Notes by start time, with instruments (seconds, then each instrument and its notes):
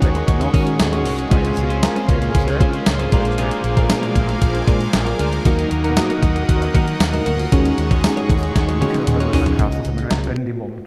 Already playing: fm electric piano G#3 C#4 D#4 F#4 G#4 A#4, distorted electric guitar D#4, analog polysynth F#4 G#4 C#5, analog synth pad G#4 D#5 F#5 C#6
0.01 fingered electric bass D#2, distorted electric guitar D#3 G#3, muted clean electric guitar stroke, kick, closed hi-hat
0.15 muted clean electric guitar stroke, closed hi-hat
0.27 fingered electric bass D#2, distorted electric guitar G#2 D#3 G#3, muted clean electric guitar stroke, kick, closed hi-hat
0.41 muted clean electric guitar stroke, closed hi-hat
0.53 fingered electric bass D#3, fm electric piano G#3 C#4 D#4 F#4 A#4, clean electric guitar C#4 F#4 G#4 C#5, kick, closed hi-hat
0.67 muted clean electric guitar stroke, closed hi-hat
0.79 fingered electric bass D#2, muted clean electric guitar stroke, snare, closed hi-hat, tambourine
0.92 clean electric guitar C#4 F#4 G#4 C#5, closed hi-hat
1.04 fingered electric bass C2, distorted electric guitar D#3 G#3, clean electric guitar C#4 F#4 G#4 C#5, open hi-hat
1.18 muted clean electric guitar stroke, closed hi-hat
1.30 fingered electric bass C#2, distorted electric guitar C#3 G#3 C#4, fm electric piano G#3 C#4 F4 G#4 C5, clean electric guitar C4 F4 G#4 C5, analog polysynth F4 G#4 C#5, analog synth pad F5 G#5 C6, kick, closed hi-hat
1.45 closed hi-hat
1.57 fingered electric bass C#2, muted clean electric guitar stroke, closed hi-hat
1.70 clean electric guitar C4 F4 G#4 C5, closed hi-hat
1.82 fm electric piano G#3 C#4 F4 A#4 C5, muted clean electric guitar stroke, snare, closed hi-hat, tambourine
1.96 clean electric guitar C4 F4 G#4 C5, closed hi-hat
2.08 fingered electric bass C#2, distorted electric guitar G#3 C#4, muted clean electric guitar stroke, kick, closed hi-hat
2.22 muted clean electric guitar stroke, closed hi-hat
2.34 fingered electric bass C#2, distorted electric guitar C#3 G#3 C#4, muted clean electric guitar stroke, kick, closed hi-hat
2.48 muted clean electric guitar stroke, closed hi-hat
2.60 fingered electric bass C#3, fm electric piano G#3 C#4 F4 G#4 C5, clean electric guitar C4 F4 G#4 C5, kick, closed hi-hat
2.73 muted clean electric guitar stroke, closed hi-hat
2.86 fingered electric bass C#2, muted clean electric guitar stroke, snare, closed hi-hat, tambourine
2.99 clean electric guitar C4 F4 G#4 C5, closed hi-hat
3.12 fingered electric bass A#1, distorted electric guitar F3 A#3, fm electric piano G#3 A#3 D4 F4 F#4, clean electric guitar G#3 D4 F4 A#4, analog polysynth F4 G#4 C5, analog synth pad A#4 F5 G#5 D6, kick, closed hi-hat
3.19 fm electric piano G#4
3.25 muted clean electric guitar stroke, closed hi-hat
3.37 distorted electric guitar A#2 F3 A#3, clean electric guitar G#3 D4 F4 A#4, closed hi-hat
3.51 closed hi-hat
3.64 fingered electric bass A#1, muted clean electric guitar stroke, closed hi-hat
3.77 clean electric guitar G#3 D4 F4 A#4, kick, closed hi-hat
3.89 fm electric piano G#3 A#3 D4 F4 G#4, snare, closed hi-hat, tambourine
4.02 clean electric guitar G#3 D4 F4 A#4, closed hi-hat
4.15 fingered electric bass A#1, distorted electric guitar F3 A#3, muted clean electric guitar stroke, kick, closed hi-hat
4.28 muted clean electric guitar stroke, closed hi-hat
4.40 fingered electric bass A#1, distorted electric guitar A#2 F3, muted clean electric guitar stroke, kick, closed hi-hat
4.45 distorted electric guitar A#3
4.54 muted clean electric guitar stroke, closed hi-hat
4.67 fingered electric bass A#2, clean electric guitar G#3 D4 F4 A#4, fm electric piano G#3 A#3 D4 F4 G#4, kick, closed hi-hat
4.80 muted clean electric guitar stroke, closed hi-hat
4.93 fingered electric bass A#1, muted clean electric guitar stroke, snare, closed hi-hat, tambourine
5.06 clean electric guitar G#3 D4 F4 A#4, closed hi-hat
5.19 fingered electric bass D2, clean electric guitar G#3 D4 F4 A#4, closed hi-hat
5.32 muted clean electric guitar stroke, closed hi-hat
5.45 fingered electric bass D#2, distorted electric guitar D#3 A#3 D#4, fm electric piano F#3 A#3 D#4 F#4 A#4, clean electric guitar A#3 D#4 F#4 A#4, analog polysynth D#4 F#4 A#4, analog synth pad D#5 F#5 D#6, kick, closed hi-hat
5.59 closed hi-hat
5.71 fingered electric bass D#2, muted clean electric guitar stroke, closed hi-hat
5.84 clean electric guitar A#3 D#4 F#4 A#4, closed hi-hat
5.97 fm electric piano F#3 A#3 D#4 F#4 A#4, muted clean electric guitar stroke, snare, closed hi-hat, tambourine
6.10 clean electric guitar A#3 D#4 F#4 A#4, closed hi-hat
6.22 fingered electric bass D#2, distorted electric guitar A#3 D#4, muted clean electric guitar stroke, kick, closed hi-hat
6.36 muted clean electric guitar stroke, closed hi-hat
6.47 fingered electric bass D#2, distorted electric guitar D#3 A#3, muted clean electric guitar stroke, kick, closed hi-hat
6.52 distorted electric guitar D#4
6.61 muted clean electric guitar stroke, closed hi-hat
6.74 fingered electric bass D#3, fm electric piano F#3 A#3 D#4 F#4 A#4, clean electric guitar A#3 D#4 F#4 A#4, kick, closed hi-hat
6.87 muted clean electric guitar stroke, closed hi-hat
7.00 fingered electric bass D#2, fm electric piano C5 F5, muted clean electric guitar stroke, snare, closed hi-hat, tambourine
7.13 clean electric guitar A#3 D#4 F#4 A#4, closed hi-hat
7.26 fingered electric bass D2, clean electric guitar A#3 D#4 F#4 A#4, fm electric piano A#4 D#5, closed hi-hat
7.39 fm electric piano F4 A#4, muted clean electric guitar stroke, closed hi-hat
7.51 fingered electric bass D#2, distorted electric guitar G#2 D#3, fm electric piano G#3 C#4 D#4 F#4 G#4, clean electric guitar C#4 F#4 G#4 C#5, analog polysynth C#4 D#4 G#4, analog synth pad G#4 C#6, kick, closed hi-hat
7.56 distorted electric guitar G#3
7.65 closed hi-hat
7.78 fingered electric bass D#2, muted clean electric guitar stroke, closed hi-hat
7.91 clean electric guitar C#4 F#4 G#4 C#5, kick, closed hi-hat
8.04 fm electric piano G#3 C#4 D#4 F#4 G#4, muted clean electric guitar stroke, snare, closed hi-hat, tambourine
8.16 clean electric guitar C#4 F#4 G#4 C#5, closed hi-hat
8.29 fingered electric bass D#2, muted clean electric guitar stroke, kick, closed hi-hat
8.43 muted clean electric guitar stroke, closed hi-hat
8.55 fingered electric bass D#2, distorted electric guitar G#2 D#3 G#3, muted clean electric guitar stroke, kick, snare, closed hi-hat
8.68 muted clean electric guitar stroke, closed hi-hat
8.81 fingered electric bass D#3, fm electric piano G#3 C#4 D#4 F#4 G#4, clean electric guitar C#4 F#4 G#4 C#5, closed hi-hat, high tom
8.94 muted clean electric guitar stroke, closed hi-hat, high tom
9.07 fingered electric bass D#2, muted clean electric guitar stroke, closed hi-hat, mid tom
9.20 clean electric guitar C#4 F#4 G#4 C#5, fm electric piano D#4 G#4, closed hi-hat
9.32 fingered electric bass C2, distorted electric guitar D#3 G#3, clean electric guitar C#4 F#4 G#4 C#5, fm electric piano F4 A#4, floor tom, open hi-hat
9.46 fm electric piano D#4 G#4, muted clean electric guitar stroke, closed hi-hat, floor tom
9.59 fingered electric bass C#2, fm electric piano A#3 C#4 D#4 G#4, kick, closed hi-hat
9.66 fm electric piano F4
9.72 closed hi-hat
9.85 fingered electric bass C#2, closed hi-hat
9.98 closed hi-hat
10.11 fingered electric bass C#2, snare, closed hi-hat
10.24 closed hi-hat